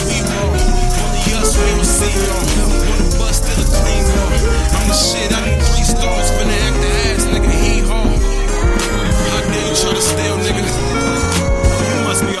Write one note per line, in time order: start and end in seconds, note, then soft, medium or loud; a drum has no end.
0.00 0.11 D#3 medium
0.00 0.19 F4 medium
0.00 0.11 G4 medium
0.00 0.20 F5 medium
0.09 0.77 C2 medium
0.09 0.38 C3 medium
0.09 0.39 F4 medium
0.09 high bongo medium
0.09 low bongo medium
0.09 high conga soft
0.09 high timbale medium
0.09 low timbale medium
0.24 0.37 A#3 medium
0.24 0.37 A#4 medium
0.24 high conga medium
0.24 high timbale medium
0.38 0.63 D#3 medium
0.38 0.52 F#3 medium
0.38 0.63 D#4 medium
0.38 0.53 G#4 medium
0.38 high bongo medium
0.38 high conga soft
0.53 0.81 C3 medium
0.53 0.81 F#4 medium
0.53 high bongo soft
0.53 high conga soft
0.53 high timbale medium
0.68 0.92 F#3 medium
0.68 0.92 F#4 medium
0.68 high bongo medium
0.68 high conga medium
0.68 high timbale medium
0.68 low timbale medium
0.83 1.23 B1 medium
0.83 high bongo soft
0.83 high conga soft
0.83 high timbale medium
0.97 1.21 D#3 medium
0.97 1.21 D#4 medium
0.97 high bongo medium
0.97 high conga soft
0.97 high timbale medium
1.12 high conga soft
1.26 1.93 A#1 medium
1.26 1.38 A3 medium
1.26 1.38 A4 medium
1.26 high bongo medium
1.26 low bongo medium
1.26 high conga medium
1.26 high timbale medium
1.26 low timbale medium
1.41 1.48 F#3 medium
1.41 1.64 C#4 medium
1.41 1.48 A4 loud
1.41 1.65 C#5 medium
1.41 high bongo soft
1.41 high timbale medium
1.55 1.82 F3 medium
1.55 1.83 G#4 loud
1.55 high bongo medium
1.55 high conga soft
1.55 high timbale medium
1.70 1.81 F3 medium
1.70 1.82 F4 medium
1.70 high bongo soft
1.70 high conga soft
1.84 1.98 C#3 medium
1.84 1.96 C#4 medium
1.84 1.98 F4 medium
1.84 1.96 C#5 medium
1.84 high bongo medium
1.84 high conga medium
1.84 high timbale medium
1.84 low timbale medium
1.99 2.39 F2 medium
1.99 2.05 F3 medium
1.99 2.22 G#3 medium
1.99 2.23 G#4 medium
1.99 2.07 G#4 medium
1.99 high bongo soft
1.99 high conga soft
1.99 high timbale medium
2.13 2.29 C#3 medium
2.13 2.31 G4 medium
2.13 high bongo medium
2.13 high conga soft
2.13 high timbale medium
2.27 2.42 C#3 medium
2.27 2.52 C#4 medium
2.27 2.43 F4 medium
2.27 2.52 C#5 medium
2.27 high bongo soft
2.27 high conga soft
2.42 3.09 D2 medium
2.42 2.69 C3 medium
2.42 2.70 D#4 medium
2.42 high bongo medium
2.42 low bongo medium
2.42 high conga soft
2.42 high timbale medium
2.42 low timbale medium
2.56 2.68 G#3 medium
2.56 2.69 G#4 medium
2.56 high conga medium
2.56 high timbale medium
2.70 2.95 D3 medium
2.70 2.84 D3 medium
2.70 2.95 D4 medium
2.70 2.85 F4 medium
2.70 high bongo medium
2.70 high conga soft
2.85 3.12 G#2 medium
2.85 3.13 D4 medium
2.85 high bongo soft
2.85 high conga soft
2.85 high timbale medium
2.99 3.24 F3 medium
2.99 3.24 F4 medium
2.99 high bongo medium
2.99 high conga medium
2.99 high timbale medium
2.99 low timbale medium
3.14 3.54 G1 medium
3.14 high bongo soft
3.14 high conga soft
3.14 high timbale medium
3.28 3.52 D3 medium
3.28 3.53 D4 medium
3.28 high bongo medium
3.28 high conga soft
3.28 high timbale medium
3.43 high conga soft
3.43 high timbale medium
3.57 4.24 C2 medium
3.57 3.69 G3 medium
3.57 3.69 G4 medium
3.57 high bongo medium
3.57 low bongo medium
3.57 high conga medium
3.57 high timbale medium
3.72 3.88 B3 medium
3.72 3.96 D#4 medium
3.72 3.89 D5 medium
3.72 3.96 D#5 medium
3.72 high bongo soft
3.72 low timbale medium
3.86 4.16 G3 medium
3.86 4.18 C5 medium
3.86 high bongo medium
3.86 high conga soft
3.86 high timbale medium
4.01 4.13 G3 medium
4.01 4.13 G4 medium
4.01 high bongo soft
4.01 high conga soft
4.15 4.30 G3 medium
4.15 4.27 D#4 medium
4.15 4.30 A#4 medium
4.15 4.27 D#5 medium
4.15 high bongo medium
4.15 high conga medium
4.15 high timbale medium
4.15 low timbale medium
4.30 4.70 C2 medium
4.30 4.37 G#3 medium
4.30 4.53 A#3 medium
4.30 4.53 A#4 medium
4.30 4.37 C5 medium
4.30 high bongo soft
4.30 high conga soft
4.30 high timbale medium
4.44 4.58 G3 medium
4.44 4.58 A#4 medium
4.44 high bongo medium
4.44 high conga soft
4.44 high timbale medium
4.58 4.82 D#4 medium
4.58 4.82 D#5 medium
4.58 high bongo soft
4.58 high conga soft
4.73 5.39 G1 medium
4.73 high bongo medium
4.73 low bongo medium
4.73 high conga soft
4.73 high timbale medium
4.73 low timbale medium
4.87 5.04 C4 medium
4.87 4.99 C#4 medium
4.87 4.99 C#5 medium
4.87 5.05 D#5 medium
4.87 high conga medium
4.87 high timbale medium
5.02 5.26 F3 medium
5.02 5.30 A#3 medium
5.02 5.26 F4 medium
5.02 5.31 C#5 medium
5.02 high bongo medium
5.02 high conga soft
5.16 high bongo soft
5.16 high conga soft
5.16 high timbale medium
5.30 5.44 G3 medium
5.30 5.54 A#3 medium
5.30 5.54 A#4 medium
5.30 5.44 A#4 medium
5.30 high bongo medium
5.30 high conga medium
5.30 high timbale medium
5.30 low timbale medium
5.45 5.85 C2 medium
5.45 5.61 G#3 medium
5.45 5.62 C5 medium
5.45 high bongo soft
5.45 high conga soft
5.45 high timbale medium
5.59 5.83 E3 medium
5.59 5.74 E3 medium
5.59 5.83 E4 medium
5.59 5.74 A#4 medium
5.59 high bongo medium
5.59 high conga soft
5.59 high timbale medium
5.74 high conga soft
5.88 6.55 F2 medium
5.88 6.00 A#3 medium
5.88 6.00 A#4 medium
5.88 high bongo medium
5.88 low bongo medium
5.88 high conga medium
5.88 high timbale medium
5.88 low timbale medium
6.03 6.18 A#3 medium
6.03 6.27 F4 medium
6.03 6.20 C#5 loud
6.03 6.27 F5 medium
6.03 high bongo soft
6.03 high timbale medium
6.17 6.47 G#3 medium
6.17 6.47 C5 loud
6.17 high bongo medium
6.17 high conga soft
6.17 high timbale medium
6.31 6.43 G#3 medium
6.31 6.43 G#4 medium
6.31 high bongo soft
6.31 high conga soft
6.45 6.61 F3 medium
6.45 6.57 F4 medium
6.45 6.62 G#4 medium
6.45 6.57 F5 medium
6.45 high bongo medium
6.45 high conga medium
6.45 high timbale medium
6.45 low timbale medium
6.60 7.00 C2 medium
6.60 6.75 G3 medium
6.60 6.84 C4 medium
6.60 6.76 A#4 medium
6.60 6.84 C5 medium
6.60 high bongo soft
6.60 high conga soft
6.60 high timbale medium
6.74 7.04 F3 medium
6.74 7.04 G#4 medium
6.74 high bongo medium
6.74 high conga soft
6.74 high timbale medium
6.89 7.12 F4 medium
6.89 7.13 F5 medium
6.89 high bongo soft
6.89 high conga soft
7.03 7.30 F2 medium
7.03 7.16 D#3 medium
7.03 7.16 G4 medium
7.03 high bongo medium
7.03 low bongo medium
7.03 high conga soft
7.03 high timbale medium
7.03 low timbale medium
7.17 8.14 C3 medium
7.17 7.30 C4 medium
7.17 8.14 F4 medium
7.17 7.30 C5 medium
7.17 high conga medium
7.17 high timbale medium
7.32 7.43 F2 medium
7.32 7.41 D#4 medium
7.32 7.42 F4 medium
7.32 7.42 G#4 medium
7.32 low bongo medium
7.32 high conga medium
7.32 high timbale medium
7.46 7.58 F2 medium
7.46 7.56 D#4 medium
7.46 7.56 F4 medium
7.46 7.56 G#4 medium
7.46 low bongo medium
7.46 high conga medium
7.46 high timbale medium
7.60 7.72 F2 medium
7.60 7.70 D#4 medium
7.60 7.70 F4 medium
7.60 7.70 G#4 medium
7.60 low bongo medium
7.60 high conga medium
7.60 high timbale medium
8.04 8.15 F2 medium
8.04 8.14 D#4 medium
8.04 8.14 F4 medium
8.04 8.14 G#4 medium
8.04 low bongo medium
8.04 high conga medium
8.04 high timbale medium
8.19 8.46 D#3 medium
8.19 8.46 G4 medium
8.48 8.65 F3 medium
8.48 8.64 G#4 medium
8.48 high bongo medium
8.48 high conga soft
8.48 high timbale medium
8.62 8.86 F3 medium
8.62 9.08 G3 medium
8.62 8.86 F4 medium
8.62 9.08 A#4 medium
8.62 8.86 F5 medium
8.62 high bongo soft
8.62 high conga soft
8.76 high bongo medium
8.76 high conga medium
8.76 high timbale medium
8.76 low timbale medium
8.91 9.32 G#2 medium
8.91 9.14 G#3 medium
8.91 9.15 G#4 medium
8.91 9.15 C5 medium
8.91 high bongo soft
8.91 high conga soft
8.91 high timbale medium
9.05 9.51 G#3 medium
9.05 9.51 C5 medium
9.05 high bongo medium
9.05 high conga soft
9.05 low conga medium
9.05 high timbale medium
9.19 9.43 G#3 medium
9.19 9.43 G#4 medium
9.19 9.44 C5 medium
9.19 high bongo soft
9.19 high conga soft
9.19 low conga medium
9.34 10.01 B1 medium
9.34 high bongo medium
9.34 low bongo medium
9.34 high conga soft
9.34 high timbale medium
9.34 low timbale medium
9.48 9.60 D#3 medium
9.48 9.63 F3 medium
9.48 9.60 D#4 medium
9.48 9.64 G#4 medium
9.48 9.61 D#5 medium
9.48 high conga medium
9.48 high timbale loud
9.63 9.75 D#3 medium
9.63 10.53 F#3 medium
9.63 9.75 D#4 medium
9.63 10.53 A4 loud
9.63 9.75 D#5 medium
9.63 high bongo medium
9.63 high conga soft
9.77 10.01 F#3 medium
9.77 10.01 F#4 medium
9.77 10.02 A4 medium
9.77 high bongo soft
9.77 high conga soft
9.77 high timbale medium
9.92 high bongo medium
9.92 high conga medium
9.92 high timbale medium
9.92 low timbale medium
10.06 10.46 F#2 medium
10.06 10.30 D#3 medium
10.06 10.30 D#4 medium
10.06 10.30 D#5 medium
10.06 high bongo soft
10.06 high conga soft
10.06 high timbale medium
10.20 high bongo medium
10.20 high conga soft
10.20 high timbale medium
10.35 10.59 F#3 medium
10.35 10.59 F#4 medium
10.35 10.59 A4 medium
10.35 high conga soft
10.49 11.16 A#1 medium
10.49 10.81 D#3 medium
10.49 10.81 F#4 medium
10.49 high bongo medium
10.49 low bongo medium
10.49 high conga medium
10.49 high timbale medium
10.49 low timbale medium
10.63 10.87 C#3 medium
10.63 10.87 C#4 medium
10.63 10.88 C#5 medium
10.63 high bongo soft
10.63 high timbale medium
10.78 10.93 F3 medium
10.78 10.93 G#4 medium
10.78 high bongo medium
10.78 high conga soft
10.78 high timbale medium
10.93 11.16 C#3 medium
10.93 11.38 F3 medium
10.93 11.17 C#4 medium
10.93 11.39 A#4 loud
10.93 11.17 C#5 medium
10.93 high bongo soft
10.93 high conga soft
11.07 high bongo medium
11.07 high conga medium
11.07 high timbale medium
11.07 low timbale medium
11.21 11.62 F2 medium
11.21 11.45 F3 medium
11.21 11.45 F4 medium
11.21 11.45 G#4 medium
11.21 high bongo soft
11.21 high conga soft
11.21 high timbale medium
11.36 11.81 A#3 medium
11.36 11.83 C#5 loud
11.36 high bongo medium
11.36 high conga soft
11.36 low conga medium
11.36 high timbale medium
11.50 11.74 F3 medium
11.50 11.74 F4 medium
11.50 11.74 G#4 medium
11.50 high bongo soft
11.50 high conga soft
11.65 12.31 G2 medium
11.65 high bongo medium
11.65 low bongo medium
11.65 high conga soft
11.65 high timbale medium
11.65 low timbale medium
11.79 11.91 D3 medium
11.79 11.95 G#3 medium
11.79 11.91 D4 medium
11.79 11.98 C5 loud
11.79 11.91 D5 medium
11.79 high conga medium
11.79 high timbale medium
11.94 12.05 D3 medium
11.94 12.32 G3 medium
11.94 12.06 D4 medium
11.94 12.32 A#4 medium
11.94 12.06 D5 medium
11.94 high bongo medium
11.94 high conga soft
12.07 12.31 F3 medium
12.07 12.32 F4 medium
12.07 12.32 G4 medium
12.07 high bongo soft
12.07 high conga soft
12.07 high timbale medium
12.22 high bongo medium
12.22 high conga medium
12.22 high timbale medium
12.22 low timbale medium